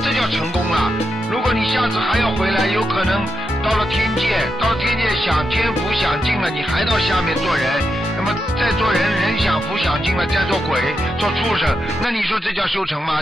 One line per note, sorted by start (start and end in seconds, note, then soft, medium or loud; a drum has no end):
0.00 0.41 A2 medium
0.00 0.52 A2 medium
0.00 0.52 C#4 medium
0.00 0.30 E4 soft
0.08 0.52 G#4 medium
0.08 0.20 A4 medium
0.08 snare medium
0.20 0.32 B4 medium
0.20 snare medium
0.31 0.52 E4 soft
0.31 0.58 E4 medium
0.31 0.41 A4 medium
0.31 snare medium
0.42 0.54 B4 medium
0.42 snare medium
0.54 1.43 A2 medium
0.54 0.73 A2 loud
0.54 0.99 E3 medium
0.54 1.21 C#4 medium
0.54 0.77 E4 medium
0.54 1.01 G#4 medium
0.54 0.77 A4 medium
0.54 kick loud
0.54 crash medium
0.77 1.31 A2 medium
0.77 1.89 E4 medium
0.77 0.88 C#5 medium
0.77 kick medium
0.77 closed hi-hat medium
0.89 1.00 A4 medium
0.99 2.58 E3 medium
0.99 1.46 A4 loud
0.99 1.11 C#5 medium
0.99 snare loud
0.99 closed hi-hat medium
1.11 1.22 B4 medium
1.21 1.67 C#4 medium
1.21 1.34 A4 medium
1.21 closed hi-hat medium
1.34 1.46 G#4 medium
1.45 2.11 A2 medium
1.45 1.99 A2 medium
1.45 1.89 A4 medium
1.45 1.56 E5 medium
1.45 kick loud
1.45 closed hi-hat medium
1.56 1.67 C#5 medium
1.67 2.11 C#4 medium
1.67 1.79 A4 medium
1.67 closed hi-hat medium
1.79 1.90 F#4 medium
1.90 2.11 E4 medium
1.90 2.18 F#4 medium
1.90 2.02 G#4 medium
1.90 closed hi-hat medium
2.02 2.24 A4 medium
2.13 3.02 A2 medium
2.13 2.32 A2 medium
2.13 2.61 G#4 loud
2.13 kick loud
2.13 closed hi-hat medium
2.24 2.36 G#4 medium
2.36 2.55 A2 medium
2.36 3.48 E4 medium
2.36 2.57 A4 medium
2.36 kick medium
2.36 closed hi-hat medium
2.58 2.95 A2 loud
2.58 3.72 E3 medium
2.58 2.69 G#4 medium
2.58 snare loud
2.58 closed hi-hat medium
2.62 3.03 F#4 loud
2.69 2.80 B4 medium
2.81 3.26 C#4 medium
2.81 2.91 C#5 medium
2.81 closed hi-hat medium
2.91 3.03 A4 medium
3.03 3.69 A2 medium
3.03 3.22 A2 medium
3.03 3.50 E4 medium
3.03 3.14 B4 medium
3.03 kick medium
3.03 snare soft
3.03 closed hi-hat medium
3.15 3.26 C#5 medium
3.26 3.70 C#4 medium
3.26 3.38 A4 medium
3.26 snare soft
3.26 closed hi-hat medium
3.38 3.48 G#4 medium
3.48 3.68 C#2 medium
3.48 3.70 E4 medium
3.48 3.73 G#4 medium
3.48 3.60 A4 medium
3.48 kick medium
3.48 snare soft
3.48 closed hi-hat medium
3.60 3.71 C#5 medium
3.71 3.90 B1 loud
3.71 4.63 B2 medium
3.71 4.18 A4 loud
3.71 3.93 B4 medium
3.71 kick loud
3.71 closed hi-hat medium
3.93 4.48 B1 medium
3.93 5.08 D4 medium
3.93 4.05 D5 medium
3.93 kick medium
3.93 snare soft
3.93 closed hi-hat medium
4.05 4.17 A4 medium
4.16 5.28 F#3 medium
4.16 4.61 B4 loud
4.16 4.27 C#5 medium
4.16 snare loud
4.16 closed hi-hat loud
4.27 4.40 B4 medium
4.39 4.85 A3 medium
4.39 4.51 A4 medium
4.39 closed hi-hat medium
4.51 4.63 G#4 medium
4.62 5.17 B1 medium
4.62 5.31 F#2 medium
4.62 5.10 B4 medium
4.62 4.73 E5 medium
4.62 kick medium
4.62 snare soft
4.62 closed hi-hat medium
4.73 4.85 D5 medium
4.84 6.00 A3 medium
4.84 4.95 A4 medium
4.84 closed hi-hat medium
4.95 5.06 F#4 medium
5.07 5.29 D4 medium
5.07 5.18 G#4 medium
5.07 5.33 G#4 medium
5.07 closed hi-hat medium
5.18 5.41 A4 medium
5.31 5.49 B1 medium
5.31 6.22 B2 medium
5.31 5.79 A4 loud
5.31 kick loud
5.31 closed hi-hat medium
5.41 5.53 G#4 medium
5.53 5.72 B1 medium
5.53 6.88 D4 medium
5.53 5.75 A4 medium
5.53 kick medium
5.53 closed hi-hat medium
5.75 6.12 B1 medium
5.75 6.88 F#3 medium
5.75 5.88 G#4 medium
5.75 6.24 G#4 loud
5.75 snare loud
5.75 closed hi-hat medium
5.88 5.98 B4 medium
5.99 7.58 A3 medium
5.99 6.10 C#5 medium
5.99 snare soft
5.99 closed hi-hat medium
6.10 6.22 A4 medium
6.22 6.40 B2 medium
6.22 6.44 D3 medium
6.22 6.68 F#4 medium
6.22 6.33 B4 medium
6.22 kick medium
6.22 closed hi-hat medium
6.33 6.45 C#5 medium
6.45 6.67 C#3 medium
6.45 6.57 A4 medium
6.45 closed hi-hat medium
6.57 6.68 G#4 medium
6.68 6.86 E2 medium
6.68 6.90 B2 medium
6.68 6.79 A4 medium
6.68 kick medium
6.68 snare soft
6.68 closed hi-hat medium
6.79 6.90 C#5 medium
6.90 7.08 A1 loud
6.90 7.80 A2 medium
6.90 7.12 A4 medium
6.90 7.37 A4 loud
6.90 kick loud
6.90 crash medium
7.11 7.66 A1 medium
7.11 7.42 E3 medium
7.11 7.42 A3 medium
7.11 7.42 C#4 medium
7.11 7.41 E4 medium
7.11 8.25 E4 medium
7.11 7.23 C#5 medium
7.11 kick medium
7.11 snare soft
7.11 closed hi-hat medium
7.24 7.34 A4 medium
7.34 8.92 E3 medium
7.34 7.46 C#5 medium
7.34 7.80 C#5 loud
7.34 snare loud
7.34 closed hi-hat loud
7.46 7.57 B4 medium
7.56 7.87 E3 medium
7.56 7.87 A3 medium
7.56 7.87 C#4 medium
7.56 8.04 C#4 medium
7.56 7.87 E4 medium
7.56 7.69 A4 medium
7.56 closed hi-hat medium
7.68 7.80 G#4 medium
7.79 8.34 A1 medium
7.79 8.46 A2 medium
7.79 8.23 C#5 loud
7.79 7.90 E5 medium
7.79 kick loud
7.79 snare soft
7.79 closed hi-hat medium
7.91 8.03 C#5 medium
8.02 8.33 E3 medium
8.02 8.33 A3 medium
8.02 8.33 C#4 medium
8.02 8.24 C#4 medium
8.02 8.33 E4 medium
8.02 8.13 A4 medium
8.02 snare soft
8.02 closed hi-hat medium
8.13 8.24 F#4 medium
8.24 8.37 C#4 medium
8.24 8.35 G#4 medium
8.24 8.43 G#4 medium
8.24 snare soft
8.24 closed hi-hat medium
8.35 8.48 E4 soft
8.35 8.57 A4 medium
8.41 8.48 C#5 medium
8.47 8.66 A1 medium
8.47 9.38 A2 medium
8.47 8.95 B4 loud
8.47 kick loud
8.47 closed hi-hat loud
8.58 8.69 G#4 medium
8.70 8.89 A1 medium
8.70 9.01 E3 medium
8.70 9.01 A3 medium
8.70 9.01 C#4 medium
8.70 9.01 E4 medium
8.70 10.31 E4 medium
8.70 8.93 A4 medium
8.70 kick medium
8.70 snare soft
8.70 closed hi-hat medium
8.93 9.30 A1 loud
8.93 10.06 E3 medium
8.93 9.05 G#4 medium
8.93 9.37 C#5 loud
8.93 snare loud
8.93 closed hi-hat loud
9.04 9.16 B4 medium
9.16 9.47 E3 medium
9.16 9.47 A3 medium
9.16 9.61 C#4 medium
9.16 9.46 C#4 medium
9.16 9.46 E4 medium
9.16 9.27 C#5 medium
9.16 closed hi-hat medium
9.27 9.38 A4 medium
9.38 10.05 A2 medium
9.38 9.57 A2 loud
9.38 9.49 B4 medium
9.38 9.85 C#5 loud
9.38 kick loud
9.38 closed hi-hat loud
9.49 9.61 C#5 medium
9.61 9.92 E3 medium
9.61 9.92 A3 medium
9.61 9.83 C#4 medium
9.61 9.92 C#4 medium
9.61 9.92 E4 medium
9.61 9.72 A4 medium
9.61 closed hi-hat medium
9.72 9.84 G#4 medium
9.83 10.03 A1 medium
9.83 10.05 C#4 medium
9.83 10.09 E4 medium
9.83 9.96 A4 medium
9.83 kick medium
9.83 closed hi-hat medium
9.96 10.06 C#5 medium
10.06 10.25 E1 loud
10.06 11.67 E3 medium
10.06 10.52 G#4 medium
10.06 10.29 B4 medium
10.06 kick loud
10.06 closed hi-hat medium
10.29 10.84 E1 medium
10.29 10.60 E3 medium
10.29 10.60 B3 medium
10.29 10.60 D4 medium
10.29 10.77 D4 medium
10.29 10.59 G#4 medium
10.29 10.41 D5 medium
10.29 kick medium
10.29 snare soft
10.29 closed hi-hat medium
10.41 10.52 B4 medium
10.51 11.64 B3 medium
10.51 10.75 A4 loud
10.51 10.64 C#5 medium
10.51 snare loud
10.51 closed hi-hat medium
10.64 10.76 B4 medium
10.74 11.06 E3 medium
10.74 11.05 B3 medium
10.74 11.05 D4 medium
10.74 11.20 D4 medium
10.74 11.05 G#4 medium
10.74 10.86 A4 medium
10.74 10.98 B4 medium
10.74 closed hi-hat medium
10.86 10.98 G#4 medium
10.97 11.52 E1 loud
10.97 11.67 B2 medium
10.97 11.21 F#4 medium
10.97 11.09 E5 medium
10.97 kick loud
10.97 snare soft
10.97 closed hi-hat medium
11.09 11.21 C#5 medium
11.19 11.51 E3 medium
11.19 11.51 B3 medium
11.19 11.51 D4 medium
11.19 11.64 D4 medium
11.19 11.43 G#4 medium
11.19 11.51 G#4 loud
11.19 11.33 B4 medium
11.19 snare soft
11.19 closed hi-hat medium
11.32 11.44 F#4 medium
11.42 11.56 G#4 medium
11.42 11.93 G#4 medium
11.42 11.66 A4 medium
11.42 snare soft
11.42 closed hi-hat medium
11.56 11.78 A4 medium
11.64 11.85 E1 loud
11.64 12.04 E3 medium
11.64 12.04 G#4 medium
11.64 kick loud
11.64 closed hi-hat medium
11.78 11.90 G#4 medium
11.88 12.04 E1 medium
11.88 12.04 E3 medium
11.88 12.04 B3 medium
11.88 12.04 D4 medium
11.88 12.04 G#4 medium
11.88 12.04 A4 medium
11.88 snare medium
12.01 snare medium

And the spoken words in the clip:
这叫成功了。如果你下次还要回来，有可能到了天界，到天界享天福享尽了，你还到下面做人，那么再做人，人享福享尽了，再做鬼，做畜生，那你说这叫修成吗？